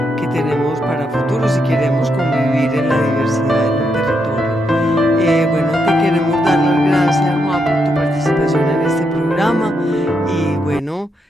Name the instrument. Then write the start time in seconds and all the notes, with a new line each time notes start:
grand piano
Already playing: B2 D4 E4 B4
0.22 B2
0.38 G#4
0.51 B2 A4
0.82 B2 D5
1.14 C3 C4 E4 C5
1.43 C3 D5
1.72 C3 E5
2.02 C3
2.19 F5
2.32 C3 E5
2.63 C3
2.77 D5
2.90 A2 C4 E4 C5
3.21 A2
3.50 A2 D5
3.80 A2
3.94 B4
4.08 A2 C5
4.38 A2 E5
4.69 E3 C4 E4 C5
4.97 E3 D5
5.28 E3 E5
5.58 E3
5.74 F5
5.88 E3 G5
6.18 E3
6.33 A5
6.47 D3 D4 F4 G5
6.77 D3
6.93 F5
7.08 D3 G5
7.36 D3
7.53 F5
7.66 D3 E5
7.96 D3 D5
8.26 E3 C4 E4 G4
8.55 E3 A4
8.85 E3 B4
9.15 E3
9.31 C5
9.45 F3 C4 D4 B4
9.76 F3
9.92 A4
10.07 G2 C4 D4 A4
10.40 G2
10.72 G2 G4